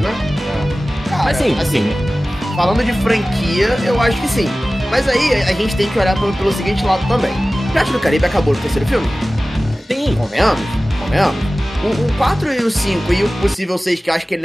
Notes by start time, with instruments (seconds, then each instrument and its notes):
0.03 picked electric bass G1, distorted electric guitar G2 D3 G3, lead electric guitar B4, kick, crash
0.11 lead electric guitar C5
0.18 picked electric bass G1, distorted electric guitar G2 D3, lead electric guitar D#5, kick, crash
0.29 lead electric guitar D5, kick
0.36 picked electric bass G1, distorted electric guitar G2 D3 G3, lead electric guitar B4, snare, crash
0.54 picked electric bass G1, distorted electric guitar G2 D3, kick, crash
0.62 kick
0.70 picked electric bass B1, distorted electric guitar G2 D3, kick, crash
0.88 picked electric bass D2, distorted electric guitar G2 D3 G3, kick, crash
0.97 kick
1.05 picked electric bass F#2, distorted electric guitar G2 D3, snare, crash
1.22 picked electric bass G2, distorted electric guitar G2 D3, kick, crash
1.31 kick
1.39 picked electric bass G1, distorted electric guitar G2 D3 G3, kick, crash
1.50 lead electric guitar C5
1.57 picked electric bass G1, distorted electric guitar G2 D3, lead electric guitar B4, kick, crash
1.66 lead electric guitar B4, kick
1.74 distorted electric guitar G2 D3 G3, picked electric bass G2, snare, crash
1.91 picked electric bass G1, distorted electric guitar G2 D3, kick, crash
1.99 kick
2.07 picked electric bass G1, distorted electric guitar G2 D3, kick, crash
2.24 distorted electric guitar G2 D3 G3, kick, crash
2.33 kick
2.41 picked electric bass G2, distorted electric guitar G2 D3, lead electric guitar B5, snare, crash
2.54 lead electric guitar A5
2.59 picked electric bass B1, distorted electric guitar G2 D3, lead electric guitar G5, high tom
2.70 lead electric guitar F#5
2.75 picked electric bass C2, distorted electric guitar C3 G3 C4, lead electric guitar E5, kick, crash
2.87 lead electric guitar F#5
2.92 picked electric bass C2, distorted electric guitar C3 G3, lead electric guitar E5, kick, crash
3.00 lead electric guitar D5, kick
3.07 picked electric bass C2, distorted electric guitar C3 G3 C4, lead electric guitar F#5, snare, crash
3.16 lead electric guitar G5
3.23 picked electric bass C2, distorted electric guitar C3, lead electric guitar F#5, kick, crash
3.27 distorted electric guitar G3
3.33 lead electric guitar E5, kick
3.39 distorted electric guitar C3, lead electric guitar D5, crash
3.43 picked electric bass E2, distorted electric guitar G3, lead electric guitar E5, kick
3.54 lead electric guitar C5
3.60 picked electric bass G2, distorted electric guitar C3 G3 C4, lead electric guitar A#4, kick, crash
3.68 lead electric guitar D5, kick
3.77 picked electric bass A#2, distorted electric guitar C3 G3, lead electric guitar E5, snare, crash
3.85 lead electric guitar F#5
3.94 picked electric bass C3, distorted electric guitar C3 G3, lead electric guitar G5, kick, crash
4.03 lead electric guitar G#5, kick
4.10 picked electric bass C2, distorted electric guitar C3 G3 C4, lead electric guitar G5, kick, crash
4.20 lead electric guitar F#5
4.28 picked electric bass C2, distorted electric guitar C3, lead electric guitar E5, kick, crash
4.32 distorted electric guitar G3, lead electric guitar D5
4.38 kick
4.45 picked electric bass C3, distorted electric guitar C3 G3 C4, lead electric guitar E5, snare, crash
4.54 lead electric guitar G4
4.62 picked electric bass C2, distorted electric guitar C3 G3, lead electric guitar C5, kick, crash
4.69 lead electric guitar E5, kick
4.80 picked electric bass C#2, distorted electric guitar C#3 G#3 C#4, lead electric guitar D#5, kick, crash
4.87 lead electric guitar G#5
4.97 distorted electric guitar C#3 G#3 C#4, kick, crash
5.06 kick
5.13 picked electric bass F1, distorted electric guitar F2 C3 F3, lead electric guitar C6, snare, crash
5.22 lead electric guitar B5
5.30 picked electric bass D1, distorted electric guitar F2 C3, lead electric guitar A5, kick, crash
5.36 lead electric guitar E5, kick
5.49 picked electric bass C2, distorted electric guitar C3 G3 C4, kick, crash
5.65 picked electric bass C2, distorted electric guitar C3 G3, kick, crash
5.74 kick
5.82 picked electric bass C2, distorted electric guitar C3 G3 C4, snare, crash
5.99 picked electric bass C2, distorted electric guitar C3 G3, kick, crash
6.08 kick
6.16 picked electric bass E1, distorted electric guitar C3 G3, lead electric guitar C6, kick, crash
6.27 lead electric guitar G5
6.32 picked electric bass G1, distorted electric guitar C3 G3 C4, kick, crash
6.38 lead electric guitar E5, kick
6.47 picked electric bass A#1, distorted electric guitar C3, lead electric guitar C5, crash
6.51 distorted electric guitar G3, lead electric guitar D5, snare
6.63 distorted electric guitar C3 G3, lead electric guitar G5
6.67 picked electric bass C2, kick, crash
6.76 lead electric guitar F#5, kick
6.83 picked electric bass C2, distorted electric guitar C3 G3 C4, kick, crash
6.87 lead electric guitar E5
6.94 lead electric guitar G5
7.00 picked electric bass C2, distorted electric guitar C3 G3, lead electric guitar A5, kick, crash
7.10 lead electric guitar F#5, kick
7.18 picked electric bass C2, distorted electric guitar C3 G3 C4, lead electric guitar G5, snare, crash
7.30 lead electric guitar G#5
7.35 picked electric bass C2, distorted electric guitar C3 G3, lead electric guitar A5, kick, crash
7.44 lead electric guitar A#5, kick
7.52 picked electric bass C2, distorted electric guitar C3 G3, lead electric guitar C6, kick, crash
7.59 lead electric guitar E5
7.67 distorted electric guitar C3 G3 C4, lead electric guitar G5, kick, crash
7.73 lead electric guitar C6
7.77 kick
7.85 picked electric bass C#2, distorted electric guitar C#3 G#3 C#4, lead electric guitar C#6, snare, crash
8.02 picked electric bass D#1, distorted electric guitar C#3 G#3, snare
8.19 picked electric bass D1, distorted electric guitar D2 A2 D3, kick, crash
8.36 picked electric bass D1, distorted electric guitar D2 A2, kick, crash
8.53 picked electric bass D#1, distorted electric guitar D#2 A#2 D#3, snare, crash
8.71 picked electric bass D1, distorted electric guitar D2 A2, kick, crash
8.87 picked electric bass G1, distorted electric guitar G2 D3 G3, kick, crash
9.04 picked electric bass D#1, distorted electric guitar D#2 A#2 D#3, kick, crash
9.21 picked electric bass D1, distorted electric guitar D2 A2, snare, crash
9.38 picked electric bass D1, distorted electric guitar D2 A2 D3, kick, crash
9.55 picked electric bass D1, distorted electric guitar D2 A2, kick, crash
9.72 crash
9.90 snare, crash
10.06 picked electric bass D1, distorted electric guitar D2 A2, kick, crash
10.22 crash
10.39 picked electric bass A#1, distorted electric guitar A#2 F3 A#3, kick, crash
10.56 snare, crash
10.74 picked electric bass D1, distorted electric guitar D2 A2, kick, crash
10.90 picked electric bass G1, distorted electric guitar G2 D3 G3, kick, crash
11.07 picked electric bass G1, distorted electric guitar G2 D3, kick, crash
11.24 picked electric bass G#1, distorted electric guitar G#2 D#3 G#3, snare, crash
11.41 picked electric bass G1, distorted electric guitar G2 D3, kick, crash
11.58 picked electric bass C2, distorted electric guitar C3 G3 C4, kick, crash
11.75 picked electric bass G#1, distorted electric guitar G#2 D#3 G#3, kick, crash
11.91 picked electric bass G1, distorted electric guitar G2 D3, snare, crash
12.09 picked electric bass G1, distorted electric guitar G2 D3 G3, kick, crash
12.24 picked electric bass G1, distorted electric guitar G2 D3, kick, crash
12.42 crash
12.58 snare, crash
12.75 picked electric bass G#1, distorted electric guitar G#2 D#3 G#3, kick, crash
12.92 crash
13.09 picked electric bass B1, distorted electric guitar B2 F#3 B3, kick, crash
13.25 snare, crash
13.43 picked electric bass G#1, distorted electric guitar G#2 D#3 G#3, kick, crash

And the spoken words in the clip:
né? É. Cara, Mas sim, assim, sim. Falando de franquia, eu acho que sim. Mas aí a gente tem que olhar pelo, pelo seguinte lado também. Piratas do Caribe acabou no terceiro filme, gente. Sim. Convenhamos? Convenhamos. O, o 4 e o 5 e o possível 6, que eu acho que ele